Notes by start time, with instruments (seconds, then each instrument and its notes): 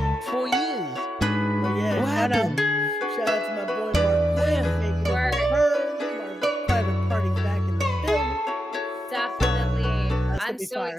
Already playing: fretless electric bass C#2, ukulele E4 F#4 A4 C#5, resonator guitar played with a steel bar A4
0.26 ukulele E4 F#4 C#5
0.52 ukulele E4 F#4 A4 C#5, resonator guitar played with a steel bar F#5
0.95 ukulele E4 F#4 C#5
1.21 fretless electric bass G#2, ukulele D4 F#4 G#4 B4, resonator guitar played with a steel bar B4
1.64 ukulele D4 F#4 B4
1.91 ukulele D4 F#4 B4
2.33 resonator guitar played with a steel bar A4
2.57 fretless electric bass D3, resonator guitar played with a steel bar G#4
3.01 ukulele D4 F#4 B4
3.26 ukulele D4 F#4 G#4 B4, resonator guitar played with a steel bar E5
3.68 ukulele D4 F#4 B4
3.94 fretless electric bass E2, ukulele D4 E4 G#4 B4, resonator guitar played with a steel bar D5
4.37 ukulele D4 E4 B4
4.63 ukulele D4 E4 G#4 B4
5.05 resonator guitar played with a steel bar C#5
5.31 fretless electric bass B1, resonator guitar played with a steel bar D5
5.74 ukulele D4 E4 B4
6.00 ukulele D4 E4 G#4 B4
6.08 resonator guitar played with a steel bar C#5
6.41 ukulele D4 E4 B4, resonator guitar played with a steel bar C#5
6.68 fretless electric bass F#2, ukulele E4 F#4 A4 C#5, resonator guitar played with a steel bar C#5
7.10 ukulele E4 F#4 C#5
7.36 ukulele E4 F#4 A4 C#5
7.80 resonator guitar played with a steel bar B4
8.04 fretless electric bass C#2, resonator guitar played with a steel bar A4
8.47 ukulele E4 F#4 C#5
8.73 ukulele E4 F#4 A4 C#5
9.15 ukulele E4 F#4 C#5
9.40 fretless electric bass B1, ukulele D4 F#4 A4 B4, resonator guitar played with a steel bar C#5
9.83 ukulele D4 F#4 B4
10.10 ukulele D4 F#4 A4 B4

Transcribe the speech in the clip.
four years." But yeah, What shout happened? out, shout out to my boy Marq Quen Yeah. making Word. his return. My private party's back in the building. definitely. that's gonna I'm so fire.